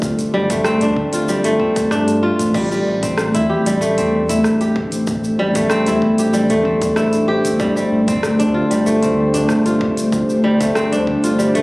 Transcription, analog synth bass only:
Already playing: G1
0.33 G1
0.82 D2
1.13 G1
1.44 G1
1.91 G2
2.40 A1
2.86 A1
3.34 E2
3.66 A1
3.97 E2
4.44 A1
4.92 A1
5.39 A1
5.87 E2
6.19 A1
6.50 E2
6.97 A1
7.45 G1
7.92 G1
8.40 D2
8.71 G1
9.03 D2
9.49 G1
9.98 G1
10.44 G1
10.92 D2
11.24 G1
11.55 D2

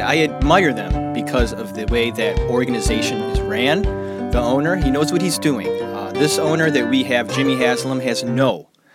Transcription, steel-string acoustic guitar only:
Already playing: D3 C4 F#4
0.28 C4
0.44 D3
0.78 A4
0.93 D3
1.26 F#4
1.42 G2
1.74 F4
1.91 A2
2.21 B2 A#4
2.39 C3
2.69 G4
2.88 A#2 D4
3.04 G4
3.20 A2
3.36 G2
3.69 F4
3.85 G2
4.18 B3
4.34 D3
4.66 D4
4.81 D3
5.16 C4
5.32 G2
5.64 F4 A#4
5.80 G2 F4
6.15 G4
6.30 G2 F4
6.47 F4
6.63 D4
6.79 G2
7.28 C3 A#4 D5
7.44 A#4 D5
7.60 E4 A#4 D5
7.77 C3 C5
8.27 C3 G4

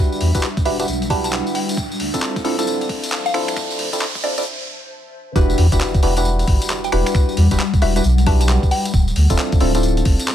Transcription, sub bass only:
0.21 E2
0.35 E1
0.65 E1
0.88 B1
1.77 D1
2.00 D2
2.14 D1
2.44 D1
2.89 F1
3.34 D1
3.79 D2
3.93 D1
4.24 D1
5.36 E1
5.58 E2
5.72 E1
6.03 E1
6.48 G1
6.92 E1
7.37 E2
7.51 E1
7.82 E1
8.04 B1
8.94 D1
9.16 D2
9.30 D1
9.61 D1
10.06 F1

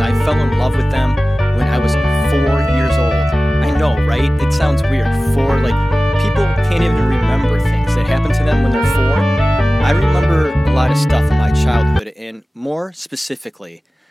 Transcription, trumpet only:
Already playing: A4
1.40 A#4
1.62 D5
2.47 E5
3.34 D5
5.48 A4
5.70 A#4
5.92 D5
6.14 D5
6.36 A#4
6.56 A4
8.74 A#4
9.19 D5
9.39 E5
9.60 D5
9.82 A#4
10.02 A4

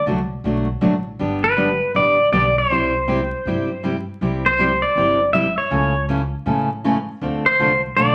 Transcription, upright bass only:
0.06 C2
0.44 B1
0.81 A1
1.19 G1
1.95 A1
2.32 B1
2.70 C2
3.45 G2
4.21 C2
4.96 G1
5.71 C#2
6.46 A2
7.21 D2
7.59 C2
7.97 B1

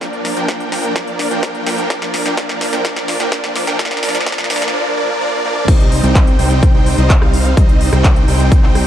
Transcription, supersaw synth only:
0.01 F3 A#3 D4 A#4 D5
0.37 F3 A#3 D4 A#4 G5
0.72 F3 A#3 D4 A#4 G5
0.96 F3 A#3 D4 A#4 D5
1.31 F3 A#3 D4 A#4 G5
1.66 F3 A#3 D4 A#4 G5
1.90 F3 A#3 D4 A#4 D5
2.26 F3 A#3 D4 A#4 G5
2.37 F3 A#3 D4 A#4 D5
2.73 F3 A#3 D4 A#4 G5
2.85 F3 A#3 D4 A#4 D5
3.20 F3 A#3 D4 A#4 G5
3.32 F3 A#3 D4 A#4 D5
3.67 F3 A#3 D4 A#4 G5
3.79 F3 A#3 D4 A#4 D5
4.03 F3 A#3 D4 A#4 D5
4.26 F3 A#3 D4 A#4 D5
4.50 F3 A#3 D4 A#4 D5
4.74 F3 A#3 D4 A#4 D5
4.97 F3 A#3 D4 A#4 D5
5.21 F3 A#3 D4 A#4 D5
5.44 F3 A#3 D4 A#4 D5
5.68 G3 C4 D#4 C5 D#5
6.04 G3 C4 D#4 C5 G5
6.39 G3 C4 D#4 C5 G5
6.74 G3 C4 D#4 C5 G5
6.98 G3 C4 D#4 C5 D#5
7.22 G3 C4 D#4 C5 F5
7.57 G3 C4 D#4 C5 D#5
7.93 G3 C4 D#4 C5 G5
8.28 G3 C4 D#4 C5 G5
8.63 G3 C4 D#4 C5 G5

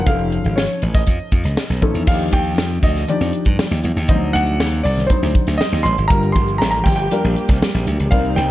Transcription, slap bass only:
0.07 F1
0.45 G#1
0.82 A1
1.07 F2
1.32 F2
1.45 C#2
1.70 B1
1.82 A1
1.95 E2
2.07 D#2
2.33 D#2
2.58 F2
2.83 D2
3.21 F2
3.46 G2
3.71 D#2
3.84 E2
3.96 D#2
4.09 D2
4.35 D2
4.60 D#2
4.85 C2
5.23 D2
5.47 D2
5.72 D#2
5.85 A1
5.98 G#1
6.10 G1
6.35 G1
6.61 A1
6.86 G1
7.24 A#1
7.49 C2
7.74 A#1
7.87 D2
8.00 C#2
8.12 C2
8.37 C2

